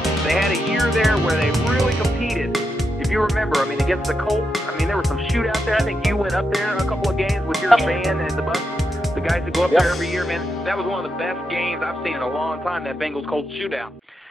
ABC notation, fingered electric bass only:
X:1
M:4/4
L:1/16
Q:1/4=120
K:Ebmix
V:1 name="Fingered electric bass" clef=bass
E,,2 E,,2 z2 E,,2 F,,2 F,,2 E,,2 =A,,, z | B,,,2 B,,,2 z2 G,,,2 F,,,2 A,,,2 z2 D,,2 | D,,2 D,,2 z2 E,,2 E,,2 D,,2 D,,2 _C,,2 | C,,2 C,,2 z2 B,,,2 G,,,2 C,,2 z2 =D,,2 |
E,,2 E,,2 z2 E,,2 z F,, F,, E,, E,, z E,,2- | E,,16- | E,,16 |]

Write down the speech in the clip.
They had a year there where they really competed. If you remember, I mean, against the Colts, I mean, there was some shootout there. I think you went up there a couple of games with your van and the bus the guys that go up Yep. there every year, man, that was one of the best games I've seen in a long time. That Bengals Colts shootout.